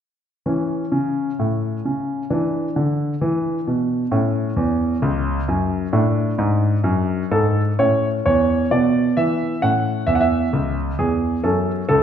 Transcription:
grand piano
0.46 E3 C#4
0.92 C#3
1.39 A2
1.85 C#3
2.30 E3 D4
2.76 D3
3.21 E3
3.67 B2
4.11 A2 C#4
4.56 E2
5.02 C#2
5.48 F#2
5.93 A2 D4
6.38 G#2
6.84 F#2
7.31 G#2 A4
7.79 A2 C#4 C#5
8.26 E2 C#5
8.71 B2 B3 D5
9.17 E3 E5
9.62 A2 C#4 F#5
10.07 E2 E5
10.15 F#5
10.21 E5
10.53 C#2
10.99 E2 G#4
11.44 F#2 C#4 A4
11.89 C#2 A4

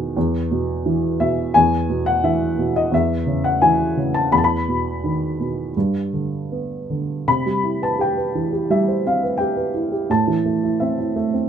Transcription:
upright piano
Already playing: E2 B2 D#3 F#5
0.17 E2
0.51 B2
0.86 E3
1.20 B2 E5
1.54 E2 G#5
1.89 B2
2.06 F#5
2.24 E3 E5
2.58 B2
2.76 D#5
2.92 E2 E5
3.27 C#3
3.44 F#5
3.62 E3 G#5
3.97 C#3
4.14 A5
4.32 E2 B5
4.38 A5
4.44 B5
4.68 B2
5.04 D#3
5.40 B2
5.77 G2
6.13 D3
6.52 B3
6.90 D3
7.28 C3 B5
7.46 G3
7.63 E4
7.82 B4 A5
7.99 G4 G5
8.17 B4
8.35 E3
8.53 G4
8.70 G3 E5
8.88 C5
9.06 C4 F5
9.23 B4
9.38 G4 G5
9.57 B4
9.74 E4
9.92 G4
10.10 A2 A5
10.27 E3
10.46 A3
10.63 E4
10.80 C4 E5
10.99 E4
11.16 A3
11.34 C4

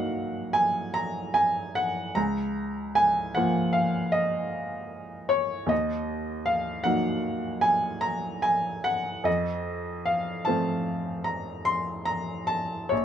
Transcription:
upright piano
Already playing: C2 F#3 A#3 D#4 D#5 F5 F#5
0.53 G#5
0.94 A#5
1.34 G#5
1.75 F#5
2.15 C#2 A#5
2.95 G#5
3.35 F3 A#3 F4 F#5
3.73 F5
4.12 D#5
5.29 C#5
5.66 D#2 D#5
6.46 F5
6.84 F#3 A#3 D#4 F#5
7.61 G#5
8.01 A#5
8.42 G#5
8.84 F#5
9.24 F2 D#5
10.06 F5
10.45 F3 A3 C4 A5
11.24 A#5
11.65 C6
12.05 A#5
12.47 A5
12.89 A#1 C#5

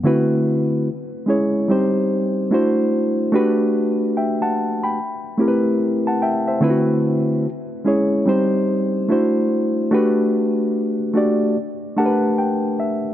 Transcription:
reed electric piano
0.03 D3 A3 C4 E4 F#4 B4
1.26 G#3 C#4 E4 G#4 C#5
1.68 G3 C4 D#4 G4 C5
2.51 A3 D4 E4 F#4 C5
3.32 A3 D4 F#4 G4 B4
4.17 E5 G5
4.42 F#5 A5
4.84 G5 B5
5.38 A3 C4 E4 G4 A#4
5.48 B4
6.07 F#5 A5
6.22 E5 G5
6.48 C5 E5
6.61 D3 A3 C4 E4 F4 B4
6.70 F#4
7.84 G#3 C#4 E4 G#4 C#5
8.26 G3 C4 D#4 G4 C5
9.09 A3 D4 E4 F#4 C5
9.91 A3 D4 F#4 G4 B4
11.13 A3 D4 F#4 G4 D5
11.96 A3 D4 G4 A#4 F#5 A5
12.06 B4
12.38 G5
12.80 E5

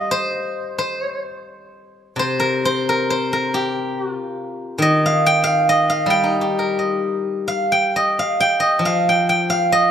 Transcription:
guzheng
Already playing: G3 C5 D#5 F5
0.11 C5
0.78 C5
2.16 C3 C5
2.40 A#4
2.65 C5
2.89 A#4
3.10 C5
3.33 A#4
3.54 G4
4.01 F#4
4.12 F4
4.78 D#3 D#5
5.06 F5
5.26 G5
5.44 F5
5.69 D#5
5.90 F5
6.06 G3
6.10 G5
6.24 D#4
6.41 G4
6.59 A#4
6.79 D#5
7.48 F5
7.72 G5
7.96 D#5
8.19 F5
8.40 G5
8.60 D#5
8.79 F3
8.85 F5
9.09 G5
9.29 G5
9.50 F5
9.72 D#5

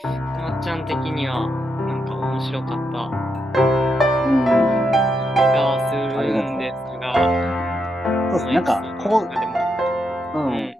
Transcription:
grand piano
0.04 C2
0.48 G2
0.91 C3
1.35 E3
1.79 G3
2.22 C3
2.67 E3
3.12 G2
3.55 C2 E4 G4 C5
4.00 D5
4.46 E5
4.50 G3 C4 E4
4.93 G5
5.36 C5 E5 G5
7.14 F2 A4 C5 F5
8.05 A3 C4 F4
9.36 A5
9.55 F5
9.79 C5

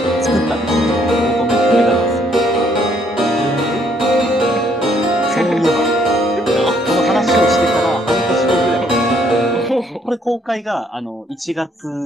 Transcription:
harpsichord
Already playing: D#3 C4
0.04 F2
0.25 D#2 G#5
0.47 G2
0.68 D#2 G#3 D#4
0.88 F2
1.08 G2 A#3
1.49 G#2 C4 F4
1.71 A#2
1.91 F2
2.33 G2 A#3 G4
2.54 G#2
2.76 G2 G#3
3.17 A#2 G3 D#4
3.38 C#3
3.57 G2 A#3
4.00 G#2 A#3 C4
4.20 C4
4.40 A#2 C#4
4.82 C3 G#3 D#4
5.03 F4
5.23 C#4
5.64 G2 A#3 D#4
5.85 F4
6.05 G#2 D#4
6.46 A#2 C4 G4
6.67 A#4
6.87 C3 A#3 D#4
7.27 F2 A3 F4 C5
7.35 C#5
7.42 C5
7.48 G2 C#5
7.58 C5
7.67 A2 C#5
7.74 C5
8.08 A#2 G3 G4 A#4
8.29 C3
8.49 A2 F3 C5
8.90 A#2 C#4 F4 C#5
9.09 C3
9.30 A#2

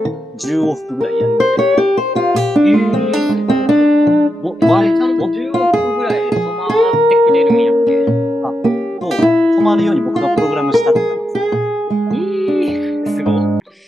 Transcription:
steel-string acoustic guitar
0.05 D#3
0.43 G4
0.63 D#4
1.01 A#4
1.20 A#2
1.40 C5
1.57 G4 C#5
1.77 D#4 G4
1.97 C5
2.15 F4 G4
2.35 A#2 G4
2.56 D4
2.73 G#3 F4
2.93 F3 C4
3.13 D4
3.29 G#3
3.48 F2 C4
3.69 D4
4.07 F3
4.62 A#2 E4
5.20 F3
5.54 F4
5.73 G#4
5.78 F2
6.10 G#4
6.32 G#4
6.36 F3
6.70 A#4
6.93 D#3
7.29 C#4
7.50 A#3
7.87 C#4
8.07 A#2
8.64 A#3 G4
9.01 F4
9.11 G4
9.18 A#2 D#4 E4
9.60 G#3
9.79 F3
10.16 F4
10.36 F2 G#4
10.74 A#4
10.95 F3 G#4
11.35 G#4
11.52 A#2
11.90 G#3
12.11 F3
12.48 D4
12.68 F2
13.06 G#3
13.26 G#2

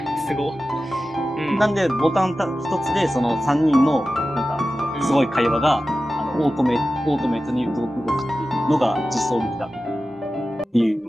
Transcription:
grand piano
Already playing: B1 D3 D4 F4 F5 G5 A5
0.06 A5
0.27 C2 G5
0.59 A5
0.69 C4 E4 B5
0.91 C6
1.14 E3 C4 E4 G5
1.48 B5
1.57 C2 C6
1.90 D6
1.99 C4 E4 C6
2.45 E3 C4 E4
2.65 A5
2.76 G5
2.86 C#2 A5
3.07 G5
3.29 A3 E4 A5
3.73 E3 A3 E4 C#6
4.06 D6
4.16 C#2 E6
4.37 A5
4.59 A3 E4 C#6
4.79 D6
5.01 E3 A3 E4 C#6
5.35 E6
5.45 D2 D6
5.66 C6
5.87 A3 D4 A#5
6.10 A5
6.33 F3 A3 D4
6.66 A#5
6.76 D2 A5
6.96 G5
7.18 A3 D4 A5
7.66 F3 A3 D4
8.08 C2 C6
8.29 A#5
8.51 A3 D4 A5
8.85 G5
8.95 F#3 A3 D4 F#5
9.17 A5
9.40 A#1 G5
9.73 F5
9.85 G3 D4 E5
10.22 D5
10.34 D3 G3 D4 E5
10.59 D5

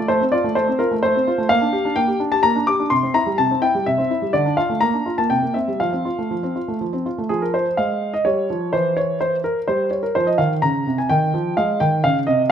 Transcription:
grand piano
0.08 A3 C5
0.21 C4
0.32 F4 D5
0.44 A3
0.55 A3 C5
0.68 C4
0.79 F4 A#4
0.91 A3
1.03 A3 C5
1.15 C4
1.27 F4
1.38 A3
1.49 A#3 F5
1.61 D4
1.73 G4
1.85 D4
1.96 A#3 G5
2.08 G4
2.20 D4
2.32 G4 A5
2.43 A#3 A#5
2.55 D4
2.67 G4 D6
2.79 D4
2.90 C3 C6
3.03 C4
3.14 E4 A#5
3.26 G3
3.38 C3 A5
3.51 C4
3.62 E4 G5
3.75 G3
3.86 C3 E5
3.98 C4
4.10 E4
4.22 G3
4.33 D3 D5
4.46 D4
4.57 F4 F5
4.69 A3
4.81 A#3 A#5
4.94 D4
5.06 F4
5.18 A#3 A5
5.30 C3 G5
5.43 A#3
5.54 C4 E5
5.68 G3
5.80 F3 F5
5.93 C4
6.05 F4
6.18 A3
6.31 F3
6.43 C4
6.56 F4
6.68 A3
6.81 F3
6.93 C4
7.06 F4
7.18 A3
7.29 F3 G#4
7.42 A#4
7.54 C5
7.77 G#3 F5
8.14 D#5
8.25 G3 C#5
8.50 F3
8.73 E3 C5
8.97 C#5
9.21 C5
9.44 A#4
9.68 G3 C5
9.91 C#5
10.03 A#4
10.15 F3 C5
10.27 D#5
10.38 D#3 F5
10.62 C#3 A#5
10.87 C3
10.98 G#5
11.09 D#3 G5
11.34 F3
11.57 G#3 F5
11.80 D#3 G5
12.04 C#3 F5
12.27 C3 D#5

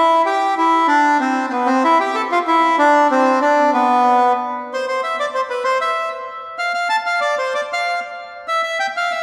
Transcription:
bandoneon
Already playing: E4
0.26 G4
0.58 E4
0.88 D4
1.20 C4
1.49 B3 C4
1.66 C4
1.84 E4
2.00 G4
2.15 A4
2.32 F4
2.47 E4
2.79 D4
3.11 C4
3.42 D4
3.74 B3
4.74 C5
4.88 C5
5.03 E5
5.20 D5
5.35 C5
5.50 B4
5.64 C5
5.81 E5
6.58 F5
6.74 F5
6.89 A5
7.06 F5
7.21 D5
7.39 C5
7.54 D5
7.73 F5
8.48 E5
8.63 E5
8.80 G5
8.97 F5
9.11 E5

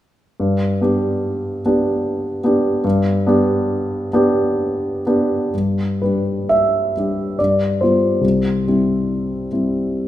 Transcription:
grand piano
0.40 G2
0.81 B3 D4 G4
1.66 B3 D4 G4
2.44 B3 D4 G4
2.84 G2
3.27 B3 D4 G4
4.13 B3 D4 G4
5.07 B3 D4 G4
5.54 G2
6.02 G3 D4 G4 B4
6.49 E5
6.97 G3 D4 G4
7.39 G2 D5
7.81 G3 B3 F4 C5
8.21 C2
8.67 G3 C4 E4
9.52 G3 C4 E4

